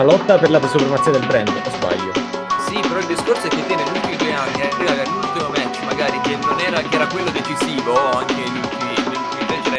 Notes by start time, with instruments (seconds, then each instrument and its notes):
Already playing: sub bass G1, string section A3 B3 F#4
0.04 high bongo
0.11 sub bass D1, snare, closed hi-hat
0.20 high bongo
0.29 closed hi-hat
0.37 snare
0.45 sub bass G1, clean electric guitar B3, kick, closed hi-hat, high bongo
0.54 snare, closed hi-hat
0.63 clean electric guitar B4, snare, closed hi-hat, high bongo
0.79 sub bass G1, snare, closed hi-hat
0.88 snare, closed hi-hat, high bongo
0.97 clean electric guitar F#4, closed hi-hat
1.05 snare, high bongo
1.14 clean electric guitar B3, closed hi-hat
1.22 snare
1.31 kick, snare, closed hi-hat, high bongo
1.40 snare
1.47 clean electric guitar F#4, snare, closed hi-hat, high bongo
1.56 snare, closed hi-hat
1.65 sub bass B1, snare, closed hi-hat
1.73 snare, closed hi-hat, high bongo
1.82 sub bass D1, string section F#3 C#4 E4, clean electric guitar C#4, kick, closed hi-hat
1.91 snare, closed hi-hat, high bongo
1.99 clean electric guitar E4, closed hi-hat
2.16 snare, closed hi-hat, high bongo
2.25 snare, closed hi-hat
2.33 clean electric guitar C#4, closed hi-hat, high bongo
2.50 clean electric guitar F#4, closed hi-hat
2.59 high bongo
2.67 kick, closed hi-hat
2.76 snare, high bongo
2.84 sub bass A1, snare, closed hi-hat
3.01 closed hi-hat, high bongo
3.10 snare
3.18 sub bass D1, clean electric guitar C#4, kick, closed hi-hat, high bongo
3.27 snare, closed hi-hat
3.35 clean electric guitar A4, snare, closed hi-hat
3.44 high bongo
3.52 sub bass D1, snare, closed hi-hat
3.61 snare, closed hi-hat, high bongo
3.70 clean electric guitar E4, snare, closed hi-hat
3.78 snare, closed hi-hat
3.86 clean electric guitar C#4, snare, closed hi-hat, high bongo, reverse cymbal
3.95 snare, closed hi-hat
4.04 kick, snare, closed hi-hat, high bongo
4.12 snare, closed hi-hat
4.20 sub bass F#1, clean electric guitar E4, snare, closed hi-hat
4.29 kick, snare, high bongo
4.38 sub bass A1, closed hi-hat
4.47 snare, closed hi-hat, high bongo
4.55 sub bass G1, string section A3 B3 F#4, clean electric guitar B3, kick, closed hi-hat
4.63 snare, closed hi-hat, high bongo
4.72 clean electric guitar F#4, closed hi-hat, ride
4.80 high bongo
4.89 snare, closed hi-hat
4.97 snare, closed hi-hat
5.05 clean electric guitar F#4, snare, closed hi-hat, ride, high bongo
5.23 clean electric guitar G4, closed hi-hat, high bongo
5.40 kick, closed hi-hat, ride
5.49 high bongo
5.57 sub bass D1, snare, closed hi-hat
5.66 high bongo
5.74 closed hi-hat, ride
5.83 snare
5.91 sub bass G1, clean electric guitar B3, kick, closed hi-hat, high bongo
6.00 snare, closed hi-hat
6.08 clean electric guitar B4, snare, closed hi-hat, ride, high bongo
6.25 sub bass G1, snare, closed hi-hat
6.34 snare, closed hi-hat, high bongo
6.42 clean electric guitar F#4, closed hi-hat, ride
6.51 snare, high bongo
6.59 clean electric guitar B3, closed hi-hat
6.68 snare
6.76 kick, snare, closed hi-hat, ride, high bongo
6.85 snare
6.93 clean electric guitar F#4, snare, closed hi-hat, high bongo
7.01 snare, closed hi-hat
7.10 sub bass B1, snare, closed hi-hat, ride
7.19 snare, closed hi-hat, high bongo
7.27 sub bass D1, string section F#3 C#4 E4, clean electric guitar C#4, kick, closed hi-hat
7.36 snare, closed hi-hat, high bongo
7.45 clean electric guitar E4, closed hi-hat, ride
7.61 snare, closed hi-hat, high bongo
7.70 snare, closed hi-hat
7.78 clean electric guitar E4, snare, closed hi-hat, ride, high bongo
7.96 clean electric guitar F#4, closed hi-hat
8.04 high bongo
8.13 kick, closed hi-hat, ride
8.21 high bongo
8.30 sub bass A1, snare, closed hi-hat
8.46 closed hi-hat, ride, high bongo
8.55 snare
8.64 sub bass D1, clean electric guitar C#4, kick, closed hi-hat, high bongo
8.72 snare, closed hi-hat
8.80 clean electric guitar A4, snare, closed hi-hat, ride
8.90 high bongo
8.98 sub bass D1, snare, closed hi-hat
9.07 snare, closed hi-hat, high bongo
9.15 clean electric guitar E4, closed hi-hat, ride
9.23 snare
9.32 clean electric guitar C#4, closed hi-hat, high bongo
9.40 snare
9.49 clean electric guitar E4, kick, snare, closed hi-hat, ride, high bongo
9.58 sub bass F#1, snare
9.66 clean electric guitar E4, snare, closed hi-hat